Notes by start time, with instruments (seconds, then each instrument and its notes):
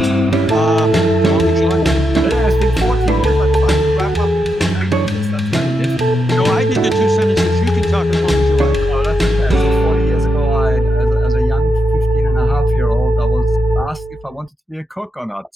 Already playing: tonewheel organ C4 E4
0.02 tonewheel organ G2, hi-hat pedal
0.32 hollow-body jazz guitar G3 C#4 E4, ride
0.48 tonewheel organ A2 E4 A4, ride
0.78 ride
0.94 tonewheel organ F#2, snare, hi-hat pedal, ride
1.24 hollow-body jazz guitar G3 C#4 E4, snare, ride
1.39 tonewheel organ E2, ride
1.70 ride
1.82 tonewheel organ C#2 D#4, snare, hi-hat pedal, ride
1.87 tonewheel organ E4
2.15 tonewheel organ C#2, hollow-body jazz guitar A3 D4 E4, snare, ride
2.30 tonewheel organ B1 A4, ride
2.61 tonewheel organ A4, ride
2.76 tonewheel organ A1, snare, hi-hat pedal, ride
2.81 tonewheel organ F#4
3.08 hollow-body jazz guitar A3 D4 E4, tonewheel organ B4, ride
3.23 tonewheel organ C#2 A4, ride
3.54 tonewheel organ A4, ride
3.69 tonewheel organ D2, snare, hi-hat pedal, ride
3.99 tonewheel organ F#4, ride
4.15 tonewheel organ E2 G#4, ride
4.45 tonewheel organ E2, ride
4.61 tonewheel organ F#2, snare, hi-hat pedal, ride
4.91 hollow-body jazz guitar E3 D4 G#4 C#5, ride
5.07 tonewheel organ G#2, ride
5.38 ride
5.52 tonewheel organ C3 E4, snare, hi-hat pedal, ride
5.84 ride
5.99 tonewheel organ B2 A4, ride
6.29 tonewheel organ A4, snare, ride
6.45 tonewheel organ A2, snare, hi-hat pedal, ride
6.75 tonewheel organ A2 F#4, hollow-body jazz guitar A3 D4 E4, ride
6.91 tonewheel organ G2 A4, ride
7.22 ride
7.37 tonewheel organ F2, snare, hi-hat pedal, ride
7.67 tonewheel organ G#4, ride
7.83 tonewheel organ E2, ride
8.13 snare, ride
8.28 tonewheel organ C#2, snare, hi-hat pedal, ride
8.58 hollow-body jazz guitar E3 D4 G#4 C#5, ride
8.74 tonewheel organ F#1, ride
9.04 ride
9.20 tonewheel organ G#1, snare, hi-hat pedal, ride
9.50 tonewheel organ A1 A4, hollow-body jazz guitar G3 C#4, kick, crash
9.55 hollow-body jazz guitar F#4